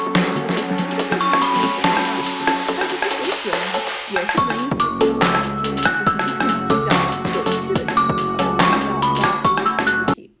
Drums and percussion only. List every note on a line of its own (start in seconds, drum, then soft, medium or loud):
0.06 high bongo medium
0.15 snare loud
0.15 closed hi-hat medium
0.15 high conga medium
0.35 closed hi-hat medium
0.35 high bongo soft
0.35 low conga medium
0.49 kick medium
0.49 snare soft
0.49 high conga medium
0.57 closed hi-hat medium
0.57 high bongo medium
0.78 closed hi-hat medium
0.78 high conga medium
0.91 closed hi-hat soft
0.91 high bongo medium
0.99 kick loud
0.99 closed hi-hat medium
1.11 cross-stick medium
1.11 high bongo medium
1.11 high conga loud
1.21 closed hi-hat soft
1.33 kick loud
1.33 cross-stick medium
1.41 closed hi-hat medium
1.41 high bongo medium
1.54 closed hi-hat soft
1.54 closed hi-hat medium
1.54 high conga medium
1.60 closed hi-hat medium
1.60 open hi-hat medium
1.60 high bongo medium
1.84 snare loud
1.84 closed hi-hat medium
1.84 high conga medium
1.96 cross-stick medium
1.96 high bongo medium
2.05 closed hi-hat medium
2.18 high bongo medium
2.18 high conga medium
2.18 low conga medium
2.26 closed hi-hat medium
2.40 low conga medium
2.47 kick medium
2.47 cross-stick medium
2.47 closed hi-hat medium
2.47 high bongo medium
2.47 high conga loud
2.60 closed hi-hat soft
2.68 kick loud
2.68 closed hi-hat medium
2.68 high bongo medium
2.81 cross-stick medium
2.81 high conga medium
2.90 closed hi-hat soft
2.90 low conga medium
3.02 cross-stick medium
3.02 high bongo medium
3.11 closed hi-hat medium
3.23 closed hi-hat soft
3.23 closed hi-hat medium
3.23 high bongo medium
3.23 high conga medium
3.29 kick loud
3.29 closed hi-hat medium
3.29 open hi-hat medium
3.53 snare loud
3.53 closed hi-hat medium
3.53 high bongo soft
3.53 high conga loud
3.74 closed hi-hat medium
3.74 high bongo medium
3.74 low conga medium
3.87 kick medium
3.87 snare soft
3.87 high conga medium
4.16 cross-stick medium
4.29 cross-stick medium
4.37 kick loud
4.37 closed hi-hat medium
4.50 cross-stick medium
4.59 closed hi-hat medium
4.71 kick loud
4.80 closed hi-hat medium
5.01 open hi-hat medium
5.22 snare loud
5.22 clap medium
5.22 closed hi-hat medium
5.35 cross-stick medium
5.43 closed hi-hat medium
5.64 closed hi-hat medium
5.77 closed hi-hat medium
5.83 kick medium
5.83 cross-stick medium
5.83 closed hi-hat medium
5.85 closed hi-hat medium
6.07 kick loud
6.07 closed hi-hat medium
6.19 cross-stick medium
6.28 closed hi-hat medium
6.40 cross-stick medium
6.49 closed hi-hat medium
6.70 kick loud
6.70 open hi-hat medium
6.91 snare loud
6.91 clap medium
6.91 closed hi-hat medium
7.12 closed hi-hat medium
7.25 kick medium
7.25 snare soft
7.33 closed hi-hat medium
7.46 closed hi-hat medium
7.52 closed hi-hat medium
7.54 closed hi-hat medium
7.76 kick loud
7.76 closed hi-hat medium
7.88 cross-stick medium
7.97 closed hi-hat medium
8.09 kick loud
8.18 closed hi-hat medium
8.39 open hi-hat medium
8.60 snare loud
8.60 clap medium
8.60 closed hi-hat medium
8.73 cross-stick medium
8.81 closed hi-hat medium
9.02 closed hi-hat medium
9.15 closed hi-hat soft
9.15 closed hi-hat medium
9.21 kick medium
9.21 cross-stick medium
9.21 closed hi-hat medium
9.24 closed hi-hat medium
9.45 kick loud
9.45 closed hi-hat medium
9.58 cross-stick medium
9.66 closed hi-hat soft
9.79 cross-stick medium
9.87 closed hi-hat medium
10.08 kick loud
10.08 open hi-hat medium